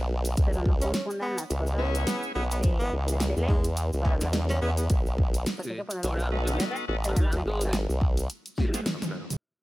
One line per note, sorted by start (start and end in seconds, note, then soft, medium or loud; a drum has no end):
0.00 0.35 B1 loud
0.25 closed hi-hat medium
0.25 cabasa medium
0.37 0.92 C#2 loud
0.37 kick loud
0.37 closed hi-hat medium
0.37 cabasa medium
0.53 cabasa soft
0.66 kick loud
0.81 0.89 C#4 medium
0.81 closed hi-hat medium
0.81 cabasa medium
0.94 1.04 C#4 medium
0.94 snare loud
0.94 closed hi-hat medium
0.94 cabasa medium
1.10 cabasa soft
1.22 1.39 B3 medium
1.38 closed hi-hat medium
1.38 cabasa medium
1.50 2.05 C#2 loud
1.50 closed hi-hat medium
1.50 cabasa medium
1.67 cabasa soft
1.78 2.32 B3 medium
1.78 1.95 C#4 loud
1.78 2.32 C#4 medium
1.78 2.32 E4 medium
1.78 2.32 G#4 loud
1.95 closed hi-hat soft
1.95 cabasa medium
2.07 2.24 B3 medium
2.07 snare loud
2.07 closed hi-hat medium
2.07 cabasa medium
2.23 cabasa soft
2.35 2.77 B1 loud
2.35 2.45 B3 medium
2.35 2.44 B3 medium
2.35 2.44 C#4 medium
2.35 2.44 E4 medium
2.35 2.44 G#4 loud
2.51 2.59 B3 medium
2.51 closed hi-hat medium
2.51 cabasa medium
2.63 kick loud
2.63 closed hi-hat medium
2.63 cabasa medium
2.79 2.90 G#1 loud
2.79 2.93 B3 loud
2.79 cabasa soft
2.92 3.34 C#2 loud
3.08 closed hi-hat medium
3.08 cabasa medium
3.20 snare loud
3.20 closed hi-hat medium
3.20 cabasa medium
3.36 3.90 E2 medium
3.36 cabasa soft
3.49 3.65 G#3 medium
3.49 kick loud
3.64 closed hi-hat soft
3.64 cabasa medium
3.77 closed hi-hat medium
3.77 cabasa medium
3.93 4.19 C#2 medium
3.93 cabasa soft
4.05 4.14 B3 medium
4.05 4.14 C#4 medium
4.05 4.14 E4 medium
4.05 4.14 G#4 loud
4.05 kick medium
4.05 snare soft
4.21 4.60 E2 medium
4.21 snare medium
4.21 closed hi-hat soft
4.21 cabasa medium
4.33 snare loud
4.33 closed hi-hat medium
4.33 cabasa medium
4.49 4.59 C#4 medium
4.49 snare medium
4.49 cabasa soft
4.61 4.88 E2 medium
4.61 4.72 B3 medium
4.61 4.70 B3 medium
4.61 4.70 C#4 medium
4.61 4.70 E4 medium
4.61 4.70 G#4 loud
4.77 4.86 B3 medium
4.77 closed hi-hat medium
4.77 cabasa medium
4.90 5.45 B1 loud
4.90 kick loud
4.90 closed hi-hat medium
4.90 cabasa medium
5.06 cabasa soft
5.18 kick loud
5.34 closed hi-hat medium
5.34 cabasa medium
5.46 snare loud
5.46 closed hi-hat medium
5.46 cabasa medium
5.63 cabasa soft
5.90 closed hi-hat medium
5.90 cabasa medium
6.03 6.58 B1 loud
6.03 closed hi-hat medium
6.03 cabasa medium
6.19 cabasa soft
6.32 6.85 B3 medium
6.32 6.85 D#4 medium
6.32 6.85 F#4 medium
6.32 6.85 A4 loud
6.47 closed hi-hat medium
6.47 cabasa medium
6.60 snare loud
6.60 closed hi-hat medium
6.60 cabasa medium
6.76 cabasa soft
6.88 7.15 A1 loud
6.88 6.97 B3 medium
6.88 6.96 D#4 medium
6.88 6.96 F#4 medium
6.88 6.97 A4 loud
7.04 closed hi-hat medium
7.04 cabasa medium
7.16 kick loud
7.16 closed hi-hat medium
7.16 cabasa medium
7.32 7.43 D#2 loud
7.32 closed hi-hat soft
7.32 cabasa soft
7.45 7.87 G#1 loud
7.61 closed hi-hat medium
7.61 cabasa medium
7.73 snare loud
7.73 closed hi-hat medium
7.73 cabasa medium
7.89 8.28 C2 medium
7.89 cabasa soft
8.01 kick loud
8.17 closed hi-hat medium
8.17 cabasa medium
8.30 closed hi-hat medium
8.30 cabasa medium
8.46 closed hi-hat soft
8.46 cabasa soft
8.58 kick medium
8.58 snare soft
8.58 high tom medium
8.74 8.81 A3 medium
8.74 8.81 C4 medium
8.74 8.81 F#4 medium
8.74 8.81 G#4 loud
8.74 snare medium
8.74 closed hi-hat medium
8.74 cabasa medium
8.86 snare loud
8.86 closed hi-hat medium
8.86 mid tom medium
8.86 cabasa medium
9.02 snare medium
9.02 closed hi-hat soft
9.02 mid tom medium
9.02 cabasa soft
9.30 closed hi-hat medium
9.30 mid tom soft
9.30 cabasa medium
9.33 mid tom soft